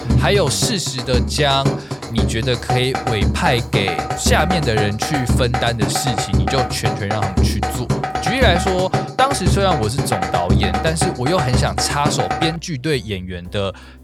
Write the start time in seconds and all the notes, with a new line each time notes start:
0.10 pandeiro, shaker, surdo
0.24 pandeiro, shaker
0.35 pandeiro
0.47 pandeiro, shaker
0.62 pandeiro, shaker, surdo
0.76 pandeiro, shaker
0.86 pandeiro, shaker
0.98 pandeiro, shaker
1.13 pandeiro, shaker, surdo
1.27 pandeiro, shaker
1.38 pandeiro
1.50 pandeiro, shaker
1.65 pandeiro, shaker, surdo
1.80 pandeiro, shaker
1.91 pandeiro, shaker
2.02 pandeiro, shaker
2.18 pandeiro, shaker, surdo
2.32 pandeiro, shaker
2.42 pandeiro
2.54 pandeiro, shaker
2.70 pandeiro, tamborim, shaker, surdo
2.84 pandeiro, shaker
2.95 pandeiro, tamborim, shaker
3.07 pandeiro, tamborim, shaker, surdo
3.21 pandeiro, shaker, surdo
3.35 pandeiro, shaker
3.46 pandeiro, tamborim
3.58 pandeiro, shaker, surdo
3.73 pandeiro, shaker, surdo
3.88 pandeiro, tamborim, shaker
3.99 pandeiro, tamborim, shaker, surdo
4.10 pandeiro, tamborim, shaker
4.26 pandeiro, shaker, surdo
4.40 pandeiro, tamborim, shaker, surdo
4.50 pandeiro, tamborim, shaker
4.62 pandeiro, shaker, surdo
4.77 pandeiro, tamborim, shaker, surdo
4.91 pandeiro, shaker
5.02 pandeiro, tamborim
5.14 pandeiro, tamborim, shaker, surdo
5.29 pandeiro, shaker, surdo
5.43 pandeiro, shaker
5.54 pandeiro, tamborim, shaker
5.66 pandeiro, shaker, surdo
5.82 pandeiro, shaker, surdo
5.95 pandeiro, tamborim, shaker
6.07 pandeiro, tamborim, shaker, surdo
6.18 pandeiro, tamborim, shaker
6.33 pandeiro, shaker, surdo
6.48 pandeiro, tamborim, shaker, surdo
6.58 pandeiro, tamborim, shaker
6.70 pandeiro, shaker, surdo
6.85 pandeiro, tamborim, shaker, surdo
6.99 pandeiro, shaker
7.11 pandeiro, tamborim
7.22 pandeiro, tamborim, shaker, surdo
7.37 pandeiro, shaker, surdo
7.51 pandeiro, shaker
7.63 pandeiro, tamborim, shaker
7.75 pandeiro, shaker, surdo
7.90 pandeiro, shaker, surdo
8.04 pandeiro, tamborim, shaker
8.15 pandeiro, tamborim, surdo
8.26 pandeiro, tamborim, shaker
8.42 pandeiro, shaker, surdo
8.56 pandeiro, tamborim, shaker
8.67 pandeiro, tamborim, shaker
8.79 pandeiro, shaker, surdo
8.94 pandeiro, tamborim, shaker, surdo
9.08 pandeiro, shaker
9.19 pandeiro, tamborim
9.31 pandeiro, tamborim, shaker, surdo
9.46 pandeiro, shaker, surdo
9.60 pandeiro, shaker
9.71 pandeiro, tamborim
9.83 pandeiro, shaker, surdo
9.98 pandeiro, shaker, surdo
10.12 pandeiro, tamborim, shaker
10.22 pandeiro, tamborim, shaker, surdo
10.34 pandeiro, tamborim, shaker
10.50 pandeiro, shaker, surdo
10.63 pandeiro, tamborim, shaker, surdo
10.74 pandeiro, tamborim, shaker
10.86 pandeiro, shaker, surdo
11.01 pandeiro, tamborim, shaker, surdo
11.15 pandeiro, shaker
11.26 pandeiro, tamborim, shaker
11.38 pandeiro, tamborim, shaker, surdo
11.53 pandeiro, shaker, surdo
11.67 pandeiro, shaker
11.78 pandeiro, tamborim, shaker
11.90 pandeiro, shaker, surdo
12.05 pandeiro, shaker, surdo
12.20 pandeiro, tamborim, shaker
12.31 pandeiro, tamborim, surdo
12.42 pandeiro, tamborim, shaker